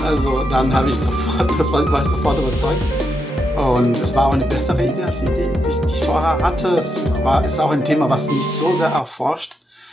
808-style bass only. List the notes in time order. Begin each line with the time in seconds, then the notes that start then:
Already playing: G1
0.17 G1
0.74 D2
1.02 D2
1.40 D2
1.87 D2
2.06 D2
2.25 G1
2.53 G1
2.81 G1
3.38 G1
4.04 C2
4.32 C2
4.70 C3
5.07 C2
5.26 G1
5.55 D2
5.83 D2
6.40 G1
7.06 D2
7.34 D2